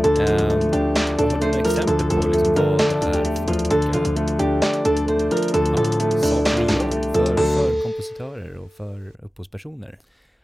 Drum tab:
CC |------------------------------------------------------------------------------------------------|------------------------------------------------------------------------------------------------|------------------------------------------------------------------------------------------------|------------------------------------------------------------------------------------------------|
HH |x-----x-----x-----x-----x-----x-----x-----------x-----x-----x-----x-----x-----x-----x--x--x--x--|x-----x-----x-----x-----x-----x-----x-----------x-----x-----x-----x-----x-----x-----x--x--x--x--|x-----x-----x-----x-----x-----x-----x-----------x-----x-----x-----x-----x-----x-----x--x--x--x--|x-----x-----x---x---x---x-----x-----o-----------x-----x-----x-----x-----x-----x-----x-----x-----|
SD |------------------------------------------------o-----------------------------------------------|------------------------------------------------o-----------------------------------------------|------------------------------------------------o-----------------------------------------------|------------------------------------------------o-----------o-----------------------------------|

CC |x-----------------------------------------------------------------------------------------------|
HH |------------------------------------------------------------------------------------------------|
SD |------------------------------------------------------------------------------------------------|